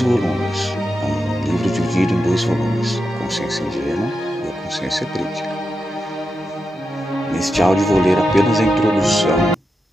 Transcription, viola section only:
0.04 0.40 C4 medium
0.40 0.76 A#3 medium
0.76 1.13 G3 soft
1.13 1.50 A#3 soft
1.50 1.85 G#3 medium
1.86 2.22 C#4 medium
2.24 2.59 A#3 medium
2.59 2.94 G#3 soft
2.95 3.32 G3 medium
3.32 3.69 F3 soft
3.70 4.46 F3 soft
4.47 6.79 G3 soft
6.78 7.51 C#4 medium
7.55 9.01 D#4 medium
9.01 9.54 F4 loud

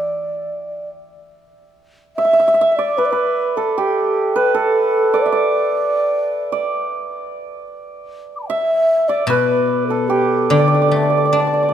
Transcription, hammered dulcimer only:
0.00 0.91 D5 medium
0.00 0.34 E5 medium
2.18 2.24 E5 medium
2.25 2.33 E5 medium
2.33 2.39 E5 medium
2.40 2.47 E5 medium
2.48 2.54 E5 medium
2.54 2.61 E5 medium
2.61 4.91 E5 medium
2.79 5.13 D5 medium
2.98 3.12 B4 medium
3.12 4.35 B4 medium
3.57 4.54 A4 medium
3.78 6.92 G4 medium
4.36 7.08 B4 medium
4.54 7.47 A4 medium
5.14 5.32 D5 medium
5.26 7.55 E5 medium
5.32 6.52 D5 medium
6.52 8.99 D5 medium
8.50 10.79 E5 medium
9.09 10.50 D5 medium
9.30 11.73 B4 medium
9.90 11.73 A4 medium
10.10 11.73 G4 medium
10.51 10.59 D5 medium
10.59 10.67 D5 soft
10.68 10.74 D5 medium
10.75 10.81 D5 soft
10.82 10.88 D5 medium
10.89 10.96 D5 soft
10.96 11.02 D5 soft
11.03 11.10 D5 soft
11.10 11.17 D5 soft
11.17 11.25 D5 soft
11.25 11.33 D5 soft
11.33 11.40 D5 soft
11.40 11.47 D5 soft
11.47 11.53 D5 soft
11.54 11.62 D5 soft
11.63 11.68 D5 soft
11.69 11.73 D5 medium

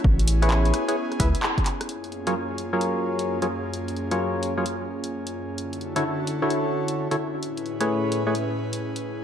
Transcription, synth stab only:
0.42 0.85 E4 medium
0.42 0.85 G#4 medium
0.42 0.85 B4 medium
0.42 0.85 C#5 loud
0.88 0.96 E4 medium
0.88 0.96 G#4 medium
0.88 0.96 B4 medium
0.88 0.96 C#5 medium
1.20 1.28 E4 loud
1.20 1.28 G#4 medium
1.20 1.28 B4 medium
1.20 1.28 E5 loud
2.27 2.35 F#3 medium
2.27 2.35 F4 medium
2.27 2.35 G#4 medium
2.27 2.35 A#4 medium
2.27 2.35 C#5 loud
2.73 3.39 F#3 medium
2.73 3.39 F4 medium
2.73 3.39 G#4 medium
2.73 3.39 A#4 medium
2.73 3.39 C#5 loud
3.42 3.47 F#3 medium
3.42 3.47 F4 medium
3.42 3.47 G#4 medium
3.42 3.47 A#4 medium
3.42 3.47 C#5 medium
4.11 4.54 F#3 medium
4.11 4.54 F4 medium
4.11 4.54 G#4 medium
4.11 4.54 A#4 medium
4.11 4.54 C#5 loud
4.57 4.65 F#3 medium
4.57 4.65 F4 medium
4.57 4.65 G#4 medium
4.57 4.65 A#4 medium
4.57 4.65 C#5 medium
5.96 6.04 D3 loud
5.96 6.04 E4 medium
5.96 6.04 F#4 medium
5.96 6.04 A4 medium
5.96 6.04 C#5 loud
6.42 7.08 D3 medium
6.42 7.08 E4 medium
6.42 7.08 F#4 medium
6.42 7.08 A4 medium
6.42 7.08 C#5 loud
7.11 7.16 D3 medium
7.11 7.16 E4 medium
7.11 7.16 F#4 medium
7.11 7.16 A4 medium
7.11 7.16 C#5 medium
7.80 8.23 A3 medium
7.80 8.23 E4 medium
7.80 8.23 G#4 medium
7.80 8.23 B4 medium
7.80 8.23 C#5 medium
8.27 8.34 A3 medium
8.27 8.34 E4 medium
8.27 8.34 G#4 medium
8.27 8.34 B4 medium
8.27 8.34 C#5 medium

